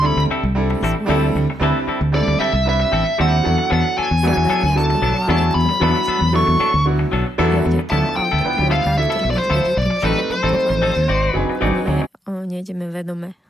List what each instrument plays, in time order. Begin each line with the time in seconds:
Already playing: fingered electric bass D2
0.02 grand piano G3 C4 D4 E4 A4, muted clean electric guitar stroke
0.06 lead electric guitar B5
0.17 fingered electric bass D2, muted clean electric guitar stroke
0.30 clean electric guitar G3 C4 E4 A4, muted fingered electric bass stroke
0.43 fingered electric bass C2, muted clean electric guitar stroke
0.55 grand piano G3 C4 D4 E4 A4
0.70 muted clean electric guitar stroke
0.83 fingered electric bass A1, clean electric guitar G3 C4 E4 A4
0.96 muted clean electric guitar stroke
1.06 fingered electric bass D2, grand piano G3 C4 D4 E4 A4, clean electric guitar G3 C4
1.10 clean electric guitar E4 A4
1.35 fingered electric bass D2, muted clean electric guitar stroke
1.50 muted clean electric guitar stroke
1.59 fingered electric bass D2, grand piano G3 C4 D4 E4 B4, clean electric guitar G3 C4 E4 A4
1.87 clean electric guitar G3 C4 E4 A4, muted fingered electric bass stroke
2.01 fingered electric bass D2, muted clean electric guitar stroke
2.12 grand piano G3 C4 D4 E4 A4, lead electric guitar D5, muted clean electric guitar stroke
2.27 fingered electric bass D2, muted clean electric guitar stroke
2.40 clean electric guitar G3 C4 E4 A4, lead electric guitar E5, muted fingered electric bass stroke
2.53 fingered electric bass C2, muted clean electric guitar stroke
2.65 grand piano G3 C4 D4 E4 B4, lead electric guitar E5
2.80 muted clean electric guitar stroke
2.92 fingered electric bass A1, clean electric guitar G3 C4 E4 A4
3.05 muted clean electric guitar stroke
3.18 fingered electric bass D#2, grand piano G3 C4 D4 E4 C5, clean electric guitar G3 C4 E4 A4, lead electric guitar F#5
3.43 fingered electric bass E2, grand piano F#3 B3 D4 E4 A4, muted clean electric guitar stroke
3.58 muted clean electric guitar stroke
3.70 fingered electric bass E2, clean electric guitar F#3 B3 D4 A4, lead electric guitar F#5
3.97 clean electric guitar F#3 B3 D4 A4, lead electric guitar G#5, muted fingered electric bass stroke
4.11 fingered electric bass E2, muted clean electric guitar stroke
4.23 grand piano F#3 B3 D4 E4 G#4, muted clean electric guitar stroke
4.28 lead electric guitar G#5
4.37 fingered electric bass E2, muted clean electric guitar stroke
4.49 clean electric guitar F#3 B3 D4 A4, muted fingered electric bass stroke
4.63 fingered electric bass D2, muted clean electric guitar stroke
4.76 grand piano F#3 B3 D4 E4 A4, lead electric guitar A5
4.90 muted clean electric guitar stroke
5.02 fingered electric bass B1, clean electric guitar F#3 B3 D4 A4
5.17 muted clean electric guitar stroke
5.28 fingered electric bass E2, grand piano F#3 B3 D4 E4 G#4, clean electric guitar F#3 B3 D4 A4, lead electric guitar A5
5.54 fingered electric bass E2, lead electric guitar B5, muted clean electric guitar stroke
5.69 muted clean electric guitar stroke
5.80 fingered electric bass E2, grand piano F#3 B3 D4 E4 B4, clean electric guitar F#3 B3 D4 A4, lead electric guitar B5
6.07 clean electric guitar F#3 B3 D4 A4, muted fingered electric bass stroke
6.21 fingered electric bass E2, muted clean electric guitar stroke
6.33 grand piano F#3 B3 D4 E4 A4, lead electric guitar C#6, muted clean electric guitar stroke
6.47 fingered electric bass E2, muted clean electric guitar stroke
6.60 clean electric guitar F#3 B3 D4 A4, muted fingered electric bass stroke
6.73 fingered electric bass D2, muted clean electric guitar stroke
6.85 grand piano F#3 B3 D4 E4 F#4
6.99 muted clean electric guitar stroke
7.12 fingered electric bass B1, clean electric guitar F#3 B3 D4 A4
7.26 muted clean electric guitar stroke
7.38 fingered electric bass E2, grand piano F#3 B3 D4 E4 A4, clean electric guitar F#3 B3 D4 A4
7.65 fingered electric bass E2, muted clean electric guitar stroke
7.79 muted clean electric guitar stroke
7.90 fingered electric bass D2, grand piano F3 B3 D4 E4 A4, clean electric guitar F3 B3 E4 A4, lead electric guitar A5
8.16 lead electric guitar G5, muted clean electric guitar stroke, muted fingered electric bass stroke
8.31 fingered electric bass D2, clean electric guitar B3 E4 A4
8.44 grand piano F3 B3 D4 E4 B4, muted clean electric guitar stroke, muted fingered electric bass stroke
8.58 fingered electric bass D2, grand piano F3 B3 D4 E4 G4, muted clean electric guitar stroke
8.70 clean electric guitar F3 B3 E4 A4, lead electric guitar F5
8.84 fingered electric bass D2, muted clean electric guitar stroke
8.97 grand piano B2 F3 D4 E4 A4, lead electric guitar E5
9.10 clean electric guitar B3 E4 A4
9.23 fingered electric bass B1, muted clean electric guitar stroke
9.30 lead electric guitar D5
9.36 lead electric guitar C5, muted clean electric guitar stroke
9.50 fingered electric bass D2, clean electric guitar F3 B3 E4 A4
9.65 muted fingered electric bass stroke
9.77 fingered electric bass B1, lead electric guitar D5, muted clean electric guitar stroke
9.90 muted clean electric guitar stroke
10.02 fingered electric bass A1, clean electric guitar G3 C4 D#4 A4, grand piano G3 A3 C4 D#4 A4, lead electric guitar B4
10.30 lead electric guitar C5, muted clean electric guitar stroke, muted fingered electric bass stroke
10.42 fingered electric bass A1, grand piano G3 A3 C4 D#4 A4, clean electric guitar C4 D#4 A4
10.56 muted clean electric guitar stroke, muted fingered electric bass stroke
10.69 fingered electric bass A1, muted clean electric guitar stroke
10.82 clean electric guitar G3 C4 D#4 A4
10.95 fingered electric bass D#2, muted clean electric guitar stroke
11.08 fingered electric bass G#1, clean electric guitar C4 D#4 F#4 D5
11.23 clean electric guitar D#4 F#4 D5
11.31 fingered electric bass F#1, grand piano F#3 C4 D4 D#4, lead electric guitar B4, muted clean electric guitar stroke
11.36 grand piano G#4
11.49 muted fingered electric bass stroke, muted clean electric guitar stroke
11.60 fingered electric bass G#1, grand piano F#3 C4 D4 D#4 G#4, clean electric guitar C4 D#4 F#4 D5
11.76 muted fingered electric bass stroke
11.85 fingered electric bass D2, grand piano F#3 C4 D4 D#4 G#4, muted clean electric guitar stroke
12.02 muted clean electric guitar stroke